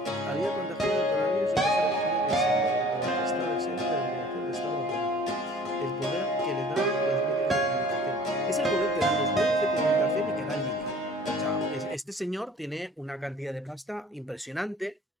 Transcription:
<<
  \new Staff \with { instrumentName = "Steel-string acoustic guitar" } { \time 4/4 \key aes \major \tempo 4 = 80 r4 ees''4 aes''4 ges''4 | f''2 r2 | r4 des''4 f''4 r8 ees''8 | f''8 ees''2 r4. | }
  \new Staff \with { instrumentName = "Resonator guitar played with a steel bar" } { \time 4/4 \key aes \major r4 aes'4 ees''4 ees''4 | c''2 r2 | r4 aes'4 des''4 r8 c''8 | c''8 c''2 r4. | }
  \new Staff \with { instrumentName = "Twelve-string acoustic guitar" } { \time 4/4 \key aes \major <aes, des aes des' ees' aes'>8 <aes des' ees' aes'>8 <aes, des aes des' ees' aes'>4 <aes des' ees' aes'>8 <aes des' ees' aes'>8 <aes, des aes des' ees' aes'>8 <aes des' ees' aes'>8 | <f aes c' f' aes'>8 <c' f' aes'>8 <f aes c' f' aes'>4 <aes c' f' aes'>8 <c' f' aes'>8 <f aes c' f' aes'>8 <c' f' aes'>8 | <des aes ees' f' aes'>8 <ees' f' aes'>8 <des aes ees' f' aes'>4 <aes ees' f' aes'>8 <ees' f' aes'>8 <des aes ees' f' aes'>8 <ees' f' aes'>8 | <aes, ees aes c' ees' aes'>8 <aes c' ees' aes'>8 <aes, ees aes c' ees' aes'>4 <aes c' ees' aes'>8 <aes c' ees' aes'>8 <aes, ees aes c' ees' aes'>8 <aes c' ees' aes'>8 | }
>>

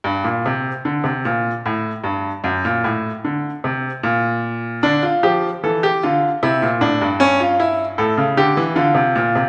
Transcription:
\new Staff \with { instrumentName = "Grand piano" } { \clef bass \time 3/4 \key d \phrygian \tempo 4 = 76 << { g,16 bes,16 c8 d16 c16 bes,8 a,8 g,8 | fis,16 bes,16 a,8 d8 c8 bes,4 | d'16 f'16 g'8 a'16 g'16 f'8 e'8 d'8 | cis'16 f'16 e'8 a'8 g'8 f'4 | } \\ { r2. | r2. | d8 f8 e8 d8 c16 bes,16 a,16 g,16~ | g,4 a,16 cis16 d16 e16 d16 c16 bes,16 c16 | } >> }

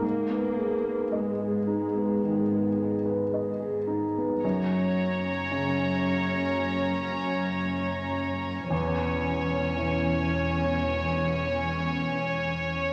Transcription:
<<
  \new Staff \with { instrumentName = "Violin section" } { \time 4/4 \key fis \mixolydian \tempo 4 = 56 r1 | ais''1 | gis''1 | }
  \new Staff \with { instrumentName = "Violin section" } { \time 4/4 \key fis \mixolydian r1 | cis''1 | cis''1 | }
  \new Staff \with { instrumentName = "Grand piano" } { \time 4/4 \key fis \mixolydian gis,16 b16 gis'16 b'16 dis''16 gis'16 dis'16 b16 dis16 b16 gis'16 b'16 dis''16 gis'16 dis'16 b16 | fis,4 cis2. | e,4 e2. | }
  \new Staff \with { instrumentName = "Viola section" } { \time 4/4 \key fis \mixolydian ais4 gis2~ gis8 r8 | cis'1 | cis'1 | }
  \new Staff \with { instrumentName = "Cello section" } { \clef bass \time 4/4 \key fis \mixolydian gis,4 gis,4 gis,4 gis,4 | fis,1 | e,1 | }
  \new Staff \with { instrumentName = "Double bass section" } { \clef bass \time 4/4 \key fis \mixolydian r1 | fis,,1 | e,,1 | }
>>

